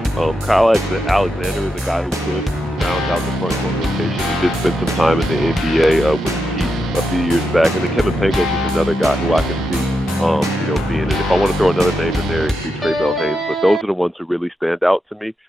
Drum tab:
CC |--------|--------|--------|--------|
HH |xxxxxxxx|xxxxxxxx|xxxxxxxx|xxxxxxxx|
SD |--o---o-|--o---o-|--o--oo-|--o---o-|
BD |o--o---o|o--o---o|o--o---o|o--o---o|

CC |----x---|
HH |xxxx----|
SD |--o-----|
BD |o--oo---|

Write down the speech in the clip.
Um, Kyle Alexander is a guy who could round out the front court rotation. He did spend some time in the NBA uh, with the Heat a few years back, and then Kevin Pangos is another guy who I could see, um, you know, being. And if I want to throw another name in there, it could be Trae Bell-Haynes. But those are the ones who really stand out to me.